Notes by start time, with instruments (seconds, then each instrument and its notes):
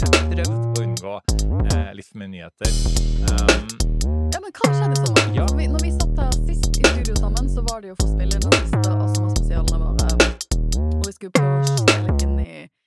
0.02 808-style bass D#2, closed hi-hat
0.13 snare, closed hi-hat
0.44 808-style bass A#2, closed hi-hat
0.76 closed hi-hat
0.97 closed hi-hat
1.28 808-style bass G#1, closed hi-hat
1.39 closed hi-hat
1.49 808-style bass G#2
1.60 808-style bass G#1
1.70 808-style bass D#2, closed hi-hat
2.65 808-style bass D#1, closed hi-hat, crash
2.86 808-style bass D#1
2.96 808-style bass D#1, closed hi-hat
3.17 808-style bass A#1
3.28 808-style bass A#1, closed hi-hat
3.38 closed hi-hat
3.49 snare
3.69 closed hi-hat
3.80 808-style bass D#1, closed hi-hat
4.01 808-style bass D#2, closed hi-hat
4.33 closed hi-hat
4.64 808-style bass C#3, cross-stick, closed hi-hat
4.96 closed hi-hat
5.06 808-style bass G#2, closed hi-hat
5.16 snare
5.37 808-style bass C#2
5.48 closed hi-hat
5.79 closed hi-hat
6.00 808-style bass D#1, closed hi-hat
6.21 808-style bass D#1
6.32 808-style bass D#1, closed hi-hat
6.63 808-style bass D#1, closed hi-hat
6.74 closed hi-hat
6.84 808-style bass D#2, snare
7.00 808-style bass D#1
7.05 closed hi-hat
7.16 808-style bass F#1, closed hi-hat
7.37 closed hi-hat
7.58 808-style bass E1
7.68 closed hi-hat
8.00 808-style bass G#1, closed hi-hat
8.31 closed hi-hat
8.42 808-style bass G#2, closed hi-hat
8.52 cross-stick, snare
8.57 808-style bass G#1
8.73 808-style bass G#2
8.84 closed hi-hat
9.15 closed hi-hat
9.36 808-style bass D#1, closed hi-hat
9.57 808-style bass D#1
9.68 808-style bass D#1, closed hi-hat
9.88 808-style bass A#1
9.99 808-style bass A#1, closed hi-hat
10.10 closed hi-hat
10.20 snare
10.41 closed hi-hat
10.51 808-style bass D#1, closed hi-hat
10.72 808-style bass D#2, closed hi-hat
11.04 closed hi-hat
11.35 808-style bass C#3, cross-stick, closed hi-hat
11.67 closed hi-hat
11.77 808-style bass G#2, closed hi-hat
11.88 snare
12.09 808-style bass C#2
12.19 closed hi-hat